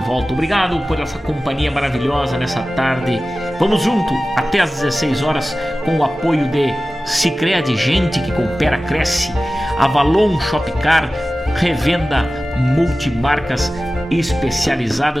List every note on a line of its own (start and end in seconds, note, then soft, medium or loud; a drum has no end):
0.00 0.85 C3 medium
0.00 0.17 E4 medium
0.00 0.18 E4 soft
0.00 0.18 C5 soft
0.00 0.18 G5 soft
0.00 0.21 A5 medium
0.18 0.53 E4 medium
0.18 0.52 G4 medium
0.18 0.54 C5 medium
0.18 0.52 E5 medium
0.18 0.55 G5 medium
0.18 0.54 G5 medium
0.18 bombo low medium
0.53 0.87 E4 medium
0.53 0.72 E4 medium
0.53 0.71 C5 medium
0.53 0.71 E5 medium
0.53 0.71 E5 soft
0.53 0.70 G5 medium
0.53 bombo rim soft
0.71 0.89 E4 soft
0.71 0.89 C5 soft
0.71 1.20 F5 medium
0.71 0.89 G5 soft
0.71 bombo low soft
0.88 2.25 D3 medium
0.88 1.23 A4 medium
0.88 1.24 D5 medium
0.88 1.24 F5 medium
0.88 bombo low medium
1.24 1.58 A4 medium
1.24 1.42 A4 medium
1.24 1.42 D5 medium
1.24 1.41 F5 medium
1.24 1.31 A5 medium
1.24 bombo rim soft
1.24 bombo low soft
1.30 1.62 G5 medium
1.42 1.59 D5 soft
1.42 1.59 F5 soft
1.59 1.93 A4 medium
1.59 1.93 D5 medium
1.59 1.94 D5 medium
1.59 1.95 F5 medium
1.59 1.94 F5 medium
1.59 bombo low medium
1.94 2.28 A4 medium
1.94 2.12 A4 soft
1.94 2.15 A4 medium
1.94 2.12 D5 medium
1.94 2.16 D5 medium
1.94 2.11 F5 medium
1.94 bombo rim medium
2.12 2.30 C5 medium
2.12 2.30 D5 soft
2.12 2.30 F5 soft
2.12 2.31 F5 medium
2.12 bombo low soft
2.30 3.67 F3 medium
2.30 2.64 A4 medium
2.30 2.65 C5 medium
2.30 2.38 C5 medium
2.30 2.65 F5 medium
2.30 2.37 F5 medium
2.48 2.65 D5 medium
2.48 2.64 G5 medium
2.65 2.83 A4 medium
2.65 2.83 C5 medium
2.65 3.02 C5 medium
2.65 3.03 F5 medium
2.65 2.82 F5 medium
2.83 3.00 C5 soft
2.83 3.01 F5 medium
3.00 3.69 C4 soft
3.00 3.69 F4 soft
3.00 3.34 A4 medium
3.00 3.69 A4 medium
3.00 3.34 C5 medium
3.00 3.22 C5 medium
3.00 3.35 F5 medium
3.00 3.20 G5 loud
3.18 3.41 F5 medium
3.18 3.38 A5 medium
3.35 3.53 A4 medium
3.35 3.53 C5 medium
3.35 3.52 F5 medium
3.35 3.52 F5 loud
3.39 3.55 C5 medium
3.53 3.69 C5 soft
3.53 3.70 F5 soft
3.53 3.71 F5 medium
3.53 3.69 A5 medium
3.70 4.40 G3 medium
3.70 4.06 G4 medium
3.70 4.05 A#4 medium
3.70 4.05 D5 medium
3.70 4.04 G5 medium
3.70 4.56 G5 loud
3.70 4.50 A#5 loud
3.70 4.05 A#5 medium
4.05 4.23 A#4 medium
4.05 4.22 D5 medium
4.05 4.23 G5 medium
4.05 4.21 A#5 medium
4.22 4.40 A#4 soft
4.22 4.40 D5 soft
4.22 4.40 A#5 soft
4.40 5.09 D4 soft
4.40 5.10 G4 soft
4.40 4.75 A#4 medium
4.40 5.10 A#4 medium
4.40 4.75 D5 medium
4.40 4.74 G5 medium
4.40 4.76 A#5 medium
4.76 4.93 A#4 medium
4.76 4.94 A#4 medium
4.76 4.92 D5 medium
4.76 4.94 D5 medium
4.76 4.94 G5 medium
4.76 4.92 A#5 medium
4.93 5.10 A#4 soft
4.93 5.12 C5 medium
4.93 5.10 D5 soft
4.93 5.11 F5 medium
4.93 5.11 A#5 medium
5.11 6.49 D3 medium
5.11 5.44 A4 medium
5.11 5.45 D5 medium
5.11 5.29 D5 medium
5.11 5.46 F5 medium
5.11 5.29 F5 medium
5.29 5.47 D5 medium
5.29 5.46 G5 medium
5.45 5.64 A4 medium
5.45 5.64 D5 medium
5.45 5.63 F5 medium
5.45 5.53 G5 medium
5.49 5.81 C5 medium
5.49 5.80 F5 medium
5.64 5.81 D5 soft
5.64 5.82 F5 medium
5.81 6.50 D4 medium
5.81 6.51 F4 soft
5.81 6.15 A4 medium
5.81 6.51 A4 medium
5.81 6.16 D5 medium
5.81 6.00 D5 medium
5.81 6.17 F5 medium
5.81 5.99 G5 loud
6.00 6.17 F5 medium
6.00 6.16 A5 medium
6.16 6.35 A4 medium
6.16 6.38 C5 medium
6.16 6.35 D5 medium
6.16 6.33 F5 medium
6.16 6.37 F5 medium
6.35 6.51 D5 soft
6.35 6.53 D5 medium
6.35 6.52 F5 soft
6.35 6.53 G5 medium
6.52 7.90 D3 medium
6.52 6.87 A4 medium
6.52 6.87 D5 medium
6.52 6.88 F5 medium
6.52 7.28 F5 medium
6.52 6.58 A#5 medium
6.57 7.28 A5 loud
6.88 7.06 A4 medium
6.88 7.05 D5 medium
6.88 7.03 F5 medium
7.04 7.22 D5 soft
7.04 7.22 F5 medium
7.22 7.91 D4 medium
7.22 7.92 F4 soft
7.22 7.57 A4 medium
7.22 7.92 A4 medium
7.22 7.57 D5 medium
7.22 7.58 F5 medium
7.58 7.76 A4 medium
7.58 7.78 A4 medium
7.58 7.76 D5 medium
7.58 7.78 D5 medium
7.58 7.75 F5 medium
7.76 7.93 C5 medium
7.76 7.93 D5 soft
7.76 7.92 F5 medium
7.76 7.93 F5 medium
7.93 9.31 F3 medium
7.93 8.27 A4 medium
7.93 8.28 C5 medium
7.93 8.10 C5 medium
7.93 8.29 F5 medium
7.93 8.10 F5 medium
7.93 bombo low medium
8.11 8.28 D5 medium
8.11 8.27 G5 medium
8.28 8.46 A4 medium
8.28 8.62 C5 medium
8.28 8.46 C5 medium
8.28 8.61 F5 medium
8.28 8.45 F5 medium
8.28 bombo low medium
8.46 8.63 C5 soft
8.46 8.63 F5 soft
8.63 9.32 C4 medium
8.63 9.33 F4 soft
8.63 8.98 A4 medium
8.63 9.33 A4 medium
8.63 8.99 C5 medium
8.63 8.71 C5 medium
8.63 9.00 F5 medium
8.63 8.70 G5 medium
8.63 bombo low medium
8.81 8.99 F5 medium
8.81 8.98 A5 medium
8.99 9.17 A4 medium
8.99 9.17 C5 medium
8.99 9.20 C5 medium
8.99 9.16 F5 medium
8.99 9.05 G5 medium
8.99 bombo rim soft
8.99 bombo low medium
9.04 9.20 F5 medium
9.17 9.35 C5 soft
9.17 9.35 F5 soft
9.17 9.35 F5 medium
9.17 9.35 A5 medium
9.17 bombo low medium
9.34 10.05 G3 medium
9.34 9.70 G4 medium
9.34 9.69 A#4 medium
9.34 9.69 D5 medium
9.34 9.68 G5 medium
9.34 10.15 G5 loud
9.34 10.43 A#5 loud
9.34 9.70 A#5 medium
9.34 bombo low medium
9.69 9.87 A#4 medium
9.69 9.87 D5 medium
9.69 9.87 G5 medium
9.69 9.86 A#5 medium
9.69 bombo low medium
9.87 10.04 A#4 soft
9.87 10.04 D5 soft
9.87 10.05 A#5 soft
10.04 10.74 D4 medium
10.04 10.74 G4 soft
10.04 10.40 A#4 medium
10.04 10.75 A#4 medium
10.04 10.40 D5 medium
10.04 10.39 G5 medium
10.04 10.40 A#5 medium
10.04 bombo low medium
10.40 10.58 A#4 medium
10.40 10.58 D5 medium
10.40 10.59 D5 medium
10.40 10.58 G5 medium
10.40 10.57 A#5 medium
10.40 bombo rim soft
10.40 bombo low medium
10.58 10.75 A#4 soft
10.58 10.75 C5 medium
10.58 10.75 D5 soft
10.58 10.75 F5 medium
10.58 10.76 A#5 medium
10.58 bombo low medium
10.75 12.13 D3 medium
10.75 11.10 A4 medium
10.75 11.11 D5 medium
10.75 10.92 D5 medium
10.75 11.12 F5 medium
10.75 10.93 F5 medium
10.75 bombo low medium
10.93 10.99 D5 medium
10.93 11.01 G5 medium
11.11 11.29 A4 medium
11.11 11.48 C5 medium
11.11 11.29 D5 medium
11.11 11.48 F5 medium
11.11 11.27 F5 medium
11.11 bombo low medium
11.28 11.46 D5 soft
11.28 11.46 F5 medium
11.46 12.15 D4 soft
11.46 12.15 F4 soft
11.46 11.80 A4 medium
11.46 12.16 A4 medium
11.46 11.66 D5 medium
11.46 11.81 D5 medium
11.46 11.82 F5 medium
11.46 11.67 G5 medium
11.46 bombo low medium
11.65 11.81 F5 medium
11.65 11.82 A5 medium
11.81 11.99 A4 medium
11.81 12.01 C5 medium
11.81 12.00 D5 medium
11.81 12.01 F5 medium
11.81 11.98 F5 medium
11.81 bombo rim medium
11.81 bombo low medium
11.99 12.17 D5 medium
11.99 12.17 D5 soft
11.99 12.17 F5 soft
11.99 12.19 G5 medium
11.99 bombo low medium
12.16 13.54 D3 medium
12.16 12.52 A4 medium
12.16 13.23 D5 medium
12.16 12.52 D5 medium
12.16 13.23 F5 medium
12.16 12.53 F5 medium
12.16 bombo low medium
12.53 12.70 A4 medium
12.53 12.70 D5 medium
12.53 12.68 F5 medium
12.53 bombo low medium
12.70 12.88 D5 soft
12.70 12.87 F5 soft
12.87 13.56 D4 medium
12.87 13.56 F4 soft
12.87 13.56 A4 medium
12.87 13.22 A4 medium
12.87 13.23 D5 medium
12.87 13.24 F5 medium
12.87 bombo low medium
13.23 13.41 A4 medium
13.23 13.40 A4 medium
13.23 13.40 D5 medium
13.23 13.41 D5 medium
13.23 13.39 F5 medium
13.23 bombo rim soft
13.23 bombo low medium
13.41 13.58 C5 medium
13.41 13.59 D5 soft
13.41 13.57 F5 medium
13.41 13.58 F5 medium
13.41 bombo low soft
13.58 14.66 F3 medium
13.58 13.92 A4 medium
13.58 13.65 C5 medium
13.58 13.93 C5 medium
13.58 13.94 F5 medium
13.58 13.66 F5 medium
13.58 bombo low medium
13.76 13.92 D5 medium
13.76 13.93 G5 medium
13.94 14.11 A4 medium
13.94 14.02 C5 medium
13.94 14.11 C5 medium
13.94 14.10 F5 medium
13.94 14.03 F5 medium
13.94 bombo low soft
14.12 14.28 C5 soft
14.12 14.29 F5 soft
14.28 14.66 C4 medium
14.28 14.66 F4 soft
14.28 14.66 A4 medium
14.28 14.63 A4 medium
14.28 14.48 C5 medium
14.28 14.63 C5 medium
14.28 14.64 F5 medium
14.28 14.48 G5 medium
14.28 bombo low medium
14.46 14.66 F5 medium
14.46 14.65 A5 medium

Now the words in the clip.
volta. Obrigado por essa companhia maravilhosa nessa tarde. Vamos junto até às 16 horas com o apoio de Cicred Gente que coopera, cresce. Avalon Shopcar, revenda multimarcas especializada